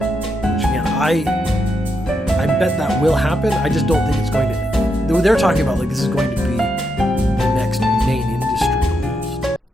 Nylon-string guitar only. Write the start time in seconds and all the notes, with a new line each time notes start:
Already playing: A2 G#3 C#4 E4
0.43 G#3 C#4 E4
0.64 E3
0.85 G#3 C#4 E4
1.26 F#3 C4 E4
1.45 G#2
2.06 F#3 C4 E4
2.26 G#2
2.47 F#3 C4 E4
2.87 G#3 B3 E4
3.10 C#3
3.69 G#3 B3 E4
3.90 G#2
4.32 G#3 B3 E4
4.73 A2 G3 A#3 C#4
5.36 G3 A#3 C#4
5.55 E3
5.98 G3 A#3 C#4
6.36 D3 G3 C4 F4
6.97 G3 C4 F4
7.17 A2
7.38 G3 C4 F4
7.79 A3 D4 F#4
8.01 B2
8.61 D4 F4 G#4
8.81 E3
9.02 D4 F4 G#4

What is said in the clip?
Which again, I I bet that will happen. I just don't think it's going to. They're talking about like this is going to be the next main industry almost.